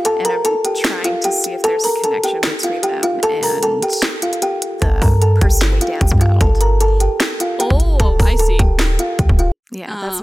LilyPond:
<<
  \new Staff \with { instrumentName = "Kalimba" } { \time 4/4 \key g \minor \tempo 4 = 151 <a' a''>8 <bes' bes''>8 <a' a''>8 <g' g''>4 <f' f''>8 <g' g''>8 r8 | <a' a''>8 <bes' bes''>8 <a' a''>8 <g' g''>8 r8 <f' f''>8 <g' g''>8 <f' f''>8 | <a' a''>8 <bes' bes''>8 <a' a''>8 <g' g''>4 <f' f''>8 <g' g''>8 r8 | <a' a''>8 <bes' bes''>8 <a' a''>8 <g' g''>8 r8 <f' f''>8 <g' g''>8 <f' f''>8 |
<a' a''>8 <bes' bes''>8 <a' a''>8 <g' g''>4 <f' f''>8 <g' g''>8 r8 | <a' a''>8 <bes' bes''>8 <a' a''>8 <g' g''>8 r8 <f' f''>8 <g' g''>8 <f' f''>8 | }
  \new Staff \with { instrumentName = "808-style bass" } { \clef bass \time 4/4 \key g \minor r1 | r1 | r1 | g,,8 g,4 g,,4 r8 g,,16 g,8. |
g,,4.~ g,,16 r4. g,,8. | d,,8 d,,4 d,,4 r8 d,16 d,,8. | }
  \new DrumStaff \with { instrumentName = "Drums" } \drummode { \time 4/4 hh8 hh8 hh8 hh8 <hc hh sn>8 hh8 hh8 hh8 | hh8 hho8 hh8 hh8 <hc hh sn>8 hh8 hh8 hh8 | hh8 hho8 hh8 hh16 hh16 <hc hh sn>8 hh16 hh16 hh8 hh8 | <hh bd>8 <hho bd>8 hh8 <hh bd>8 <hc hh sn>8 hh8 <hh bd>16 bd16 hh8 |
<hh bd>8 hh8 hh8 hh8 <hc hh sn>8 hh8 hh16 bd16 hh8 | <hh bd>8 <hho bd>8 hh8 <hh bd>8 <hc hh sn>8 hh8 <hh bd>16 bd16 hh8 | }
>>